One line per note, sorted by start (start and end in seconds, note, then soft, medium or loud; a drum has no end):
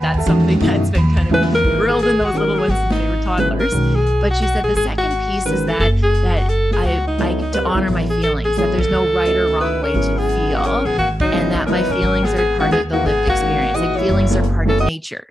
0.00 0.25 D#2 loud
0.00 0.13 B4 medium
0.00 0.13 F#5 medium
0.00 0.13 G#5 medium
0.00 0.13 B5 loud
0.14 0.48 E5 medium
0.14 0.48 A5 medium
0.14 kick medium
0.14 ride soft
0.18 0.48 A4 medium
0.18 0.48 F#5 medium
0.26 0.60 E2 loud
0.26 0.78 D#3 medium
0.26 0.79 G#3 medium
0.26 0.79 C#4 medium
0.26 0.79 F#4 medium
0.26 hi-hat pedal medium
0.26 ride medium
0.39 snare soft
0.48 snare soft
0.48 ride soft
0.60 0.95 F#2 medium
0.60 0.81 B2 medium
0.60 0.81 E3 medium
0.60 0.81 A3 medium
0.60 0.81 D#4 medium
0.60 ride medium
0.95 1.29 D#2 loud
0.95 1.29 B5 medium
0.95 hi-hat pedal medium
0.95 ride medium
1.17 kick medium
1.17 ride medium
1.29 1.63 E2 medium
1.29 1.50 C#3 medium
1.29 1.50 F#3 medium
1.29 1.51 B3 medium
1.29 1.51 E4 medium
1.29 1.45 G#5 medium
1.34 1.43 B4 loud
1.41 snare medium
1.53 1.86 A#4 loud
1.53 snare medium
1.64 2.64 G#1 medium
1.64 1.85 E3 medium
1.64 1.85 A#3 medium
1.64 1.85 D#4 medium
1.64 1.85 G#4 medium
1.64 1.85 B4 medium
1.64 kick medium
1.64 crash medium
1.89 2.00 G#4 medium
1.99 2.26 G#4 loud
1.99 closed hi-hat medium
2.21 2.39 F#4 medium
2.21 kick soft
2.21 open hi-hat soft
2.34 2.54 D#3 medium
2.34 2.54 G#3 soft
2.34 2.54 C#4 medium
2.34 2.54 F#4 medium
2.34 2.54 A#4 medium
2.34 2.61 A#4 medium
2.34 closed hi-hat soft
2.56 2.72 G#4 medium
2.56 open hi-hat soft
2.68 3.68 G#1 medium
2.68 2.91 F#4 medium
2.68 snare soft
2.68 open hi-hat soft
2.90 3.35 D#4 medium
2.90 snare medium
2.90 ride medium
3.25 open hi-hat soft
3.37 3.57 C#3 medium
3.37 3.58 F#3 medium
3.37 3.58 B3 medium
3.37 3.58 E4 medium
3.37 3.58 G#4 medium
3.37 3.49 B4 medium
3.37 closed hi-hat medium
3.59 3.97 A#4 medium
3.59 open hi-hat soft
3.72 4.59 B1 medium
3.72 3.92 D#3 medium
3.72 3.92 G#3 medium
3.72 3.92 C#4 medium
3.72 3.92 F#4 medium
3.72 3.92 A#4 medium
3.72 open hi-hat soft
3.95 4.29 G#4 medium
4.06 closed hi-hat medium
4.30 4.41 F#4 medium
4.41 4.62 F#4 medium
4.41 closed hi-hat soft
4.63 4.75 A#1 medium
4.63 4.76 G#4 medium
4.63 open hi-hat soft
4.75 5.75 G#1 medium
4.75 4.86 G#4 medium
4.75 open hi-hat soft
4.98 5.42 F#4 medium
5.11 closed hi-hat medium
5.33 open hi-hat soft
5.45 5.65 D#3 medium
5.45 5.65 G#3 medium
5.45 5.65 C#4 medium
5.45 5.65 F#4 medium
5.45 5.65 A#4 medium
5.45 5.70 B4 medium
5.45 closed hi-hat medium
5.67 5.80 A4 medium
5.67 open hi-hat soft
5.80 6.79 F#1 medium
5.80 5.90 A4 medium
5.80 open hi-hat soft
6.03 6.35 G#4 medium
6.14 closed hi-hat medium
6.36 6.51 F#4 medium
6.36 open hi-hat soft
6.49 6.71 A4 medium
6.49 closed hi-hat medium
6.71 6.87 G#4 medium
6.71 snare soft
6.83 7.70 C#2 medium
6.83 7.06 F#4 medium
6.83 open hi-hat soft
7.07 7.39 D#4 medium
7.18 7.38 F#3 medium
7.18 7.38 B3 medium
7.18 7.38 E4 medium
7.18 7.38 A4 medium
7.18 7.38 C#5 medium
7.18 closed hi-hat medium
7.41 7.53 D#4 medium
7.41 open hi-hat soft
7.52 7.72 G3 medium
7.52 7.72 C4 medium
7.52 7.72 F4 medium
7.52 7.72 A#4 medium
7.52 7.74 B4 medium
7.52 7.73 D5 medium
7.52 closed hi-hat medium
7.75 8.05 F#3 medium
7.75 8.05 B3 medium
7.75 8.05 E4 medium
7.75 8.05 A4 medium
7.75 8.05 C#5 medium
7.75 muted upright bass stroke soft
7.75 kick medium
7.88 8.87 A1 medium
7.88 open hi-hat soft
8.10 8.21 G#4 medium
8.22 8.33 A4 medium
8.22 closed hi-hat medium
8.44 8.56 G#4 medium
8.44 open hi-hat soft
8.56 8.76 F#3 medium
8.56 8.76 B3 soft
8.56 8.77 E4 medium
8.56 8.82 G#4 medium
8.56 8.76 A4 medium
8.56 8.77 C#5 medium
8.56 closed hi-hat medium
8.78 9.60 A4 medium
8.78 kick medium
8.78 ride medium
8.91 9.91 C#2 medium
9.25 9.78 A3 medium
9.25 9.78 C#4 soft
9.25 9.78 F#4 medium
9.25 9.78 B4 medium
9.25 9.78 D#5 medium
9.25 closed hi-hat medium
9.47 open hi-hat soft
9.60 9.81 E4 medium
9.60 9.81 B4 medium
9.60 open hi-hat soft
9.82 10.19 C#4 medium
9.82 10.20 A#4 medium
9.94 10.81 G#1 medium
9.94 10.91 C#3 medium
9.94 10.91 F#3 medium
9.94 10.91 B3 medium
9.94 10.91 E4 soft
9.94 10.91 G#4 medium
9.94 open hi-hat soft
10.17 10.53 B3 medium
10.17 10.56 G#4 medium
10.29 closed hi-hat medium
10.50 10.67 A#3 medium
10.50 open hi-hat soft
10.54 10.68 F#4 medium
10.63 10.88 C#4 medium
10.63 10.87 A#4 medium
10.63 closed hi-hat medium
10.85 10.97 A1 medium
10.85 10.99 B3 medium
10.85 10.98 G#4 medium
10.85 open hi-hat soft
10.98 11.85 G#1 medium
10.98 11.09 A#3 medium
10.98 11.08 F#4 medium
10.98 open hi-hat soft
11.20 11.62 F#3 medium
11.20 11.62 D#4 medium
11.20 kick medium
11.20 ride medium
11.33 11.53 C#3 medium
11.33 11.52 F#3 medium
11.33 11.53 B3 medium
11.33 11.53 E4 medium
11.33 11.53 G#4 medium
11.55 kick soft
11.65 11.87 F#3 medium
11.65 11.87 B3 medium
11.65 11.70 C#4 medium
11.65 11.91 D#4 medium
11.65 11.87 E4 medium
11.65 11.72 A#4 medium
11.65 11.88 A#4 medium
11.65 closed hi-hat medium
11.69 11.93 B4 loud
11.69 11.88 C#5 medium
11.88 12.01 A1 medium
11.88 12.25 C#4 medium
11.88 12.27 A#4 medium
11.88 open hi-hat soft
12.02 12.67 G#1 medium
12.02 open hi-hat soft
12.23 12.36 B3 medium
12.23 12.37 G#4 medium
12.23 snare medium
12.36 12.57 B3 medium
12.36 12.58 G#4 medium
12.36 closed hi-hat medium
12.58 12.70 D#3 medium
12.58 12.70 G#3 medium
12.58 12.71 A#3 medium
12.58 12.70 C#4 medium
12.58 12.70 F#4 medium
12.58 12.71 F#4 medium
12.58 12.70 A#4 medium
12.58 open hi-hat soft
12.71 13.03 D#2 medium
12.71 12.81 B3 medium
12.71 12.82 G#4 medium
12.71 closed hi-hat soft
12.92 13.04 E3 medium
12.92 13.07 A#3 medium
12.92 13.04 A#3 medium
12.92 13.04 D#4 medium
12.92 13.07 F#4 medium
12.92 13.05 G#4 medium
12.92 13.04 B4 medium
12.92 open hi-hat soft
13.05 14.05 G#1 medium
13.05 13.27 B3 medium
13.05 13.28 G#4 loud
13.05 open hi-hat soft
13.27 13.76 A#3 medium
13.27 13.77 F#4 loud
13.27 kick medium
13.27 ride medium
13.40 13.60 D#3 medium
13.40 13.60 G#3 soft
13.40 13.60 C#4 medium
13.40 13.60 F#4 soft
13.40 13.60 A#4 medium
13.61 open hi-hat soft
13.74 14.09 A#2 medium
13.74 14.09 E3 medium
13.74 14.09 D#4 medium
13.74 14.00 F#4 medium
13.74 14.09 G#4 medium
13.74 14.09 B4 medium
13.74 13.98 D#5 medium
13.74 closed hi-hat medium
13.96 14.32 E4 medium
13.96 14.31 C#5 medium
13.96 open hi-hat soft
14.09 14.89 F#1 medium
14.09 open hi-hat soft
14.30 14.42 F#3 medium
14.30 14.42 B3 medium
14.30 14.42 E4 medium
14.30 14.42 A4 medium
14.30 14.43 C#5 medium
14.30 snare medium
14.44 closed hi-hat medium
14.65 14.89 F#3 medium
14.65 14.89 B3 medium
14.65 14.78 C#4 medium
14.65 14.89 E4 medium
14.65 14.89 A4 medium
14.65 14.79 A4 medium
14.65 14.89 C#5 medium
14.78 14.89 F#4 medium
14.78 14.89 D#5 loud
14.78 closed hi-hat medium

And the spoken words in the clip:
That's something that's been kind of grilled in those little ones since they were toddlers. But she said the second piece is that, that I, I to honor my feelings that there's no right or wrong way to feel and that my feelings are part of the lived experience. Like feelings are part of nature.